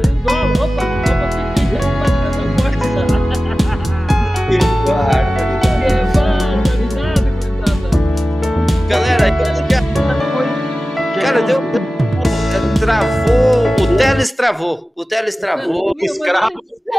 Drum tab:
CC |----------------|----------------|----------------|----------------|
RD |----------------|----------------|----------------|----------------|
HH |x-x-x-x-x-x-x-x-|x-x-x-x-x-x-x-x-|x-x-x-x-x-x-x-x-|x-x-x-x-x-x-x-x-|
SD |----o-------o---|----o-------o---|----o-------o---|----o-------o---|
T1 |----------------|----------------|----------------|----------------|
T2 |----------------|----------------|----------------|----------------|
FT |-------o------o-|-------o-----oo-|-------o------o-|-------o------o-|
BD |o---o---o---o---|o---o---o---o---|o---o---o---o---|o---o---o---o-o-|

CC |----------------|----------------|x---------------|
RD |----------------|----------------|x-x-x-x-x-x-x-x-|
HH |x-x-x-x-x-x-x-x-|----------------|----------------|
SD |----o-------o---|----------------|----o-------o---|
T1 |----------------|------------o---|----------------|
T2 |----------------|--------------o-|----------------|
FT |-------o------o-|---------------o|-------o------o-|
BD |----o---o---o---|----------------|o---o---o---o---|